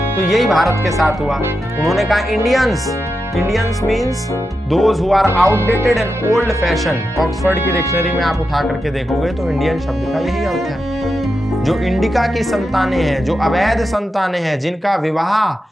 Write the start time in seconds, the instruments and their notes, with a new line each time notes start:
Already playing: upright piano G#2, horn section C#4 F4 G#4 C#5
0.17 upright bass A#1
0.43 upright piano C#4 F4 G#4 C#5
0.65 upright bass G#1, upright piano G#2, horn section C4 D#4 F#4 C5
0.91 upright bass F#1, upright piano D#4 F#4 G#4 C5
1.14 upright bass F#1
1.38 upright bass G#1, horn section C4 C5, upright piano D#4 F#4 G#4 C5
1.60 upright bass A#1, upright piano A#2, horn section A#3 C#4 F4 A#4
1.86 upright piano C#4 F4 G#4 A#4
2.10 upright bass C#2
2.36 horn section G#3 G#4, upright piano C#4 F4 G#4 A#4
2.58 upright bass C2, horn section A#3 C#4 F4 A#4
2.85 upright bass D#2, upright piano C#4 F4 G#4 A#4
3.06 upright bass F#1
3.33 upright bass F1, horn section F#3 F#4, upright piano C#4 F4 G#4 C5
3.54 upright bass F#1, horn section G#3 C#4 F4 G#4
3.81 horn section G#3 C#4 F4 G#4, upright piano C#4 F4 F#4 A#4
4.03 upright bass A#1
4.28 upright piano C#4 F4 F#4 A#4
4.51 upright bass C#2
4.76 upright piano C#4 F4 F#4 A#4
4.98 upright bass F1
5.24 upright bass F#1, horn section C4 D#4 F#4 C5, upright piano C#4 F4 F#4 A#4
5.46 upright bass G#1, upright piano G#2
5.73 upright piano C4 D#4 F#4 G#4
5.94 upright bass A#1
6.20 horn section A#3 D#4 F#4 A#4, upright piano C4 D#4 F#4 A#4
6.42 upright bass C2
6.68 upright piano C4 D#4 F#4 A#4
6.90 upright bass A#1
7.15 upright bass C2, horn section G#3 G#4, upright piano C4 D#4 F#4 A#4
7.38 upright bass C#2, upright piano C#3, horn section C#4 F4 G#4 C#5
7.63 upright piano C4 C#4 F4 G#4
7.86 upright bass C2
8.12 upright piano C4 C#4 F4 A#4
8.34 upright bass A#1
8.60 upright bass G#1, upright piano C4 C#4 F4 A#4
8.82 upright bass A#1
9.08 upright bass C2, upright piano C4 C#4 F4 A#4
9.30 upright bass C#2, upright piano C#3, cello C4
9.56 upright piano C4 C#4 F4 G#4
9.78 upright bass C2, cello C#4
10.04 upright bass D#2, upright piano C4 C#4 F4 G#4
10.27 upright bass C#2, cello F4
10.52 upright bass C2, upright piano C4 C#4 F4 A#4
10.65 cello D#4
10.75 upright bass F1, cello C#4
11.01 upright bass F#1, upright piano C4 C#4 F4 A#4
11.23 upright bass G#1, upright piano G#2, cello C4
11.50 upright piano C4 D#4 F#4 G#4
11.60 cello A#3
11.72 upright bass C2
11.97 cello G#3, upright piano C4 D#4 F#4 G#4
12.20 upright bass D#2, cello A#3
12.46 upright bass C#2, upright piano C4 D#4 F#4 A#4
12.61 cello B3
12.67 upright bass A#1, cello C4
12.94 upright bass C2, upright piano C4 D#4 F#4 A#4
13.16 upright bass C#2, upright piano C#3, cello G#3
13.43 upright piano C4 C#4 F4 G#4
13.64 upright bass C2, cello A#3
13.91 upright piano C4 C#4 F4 G#4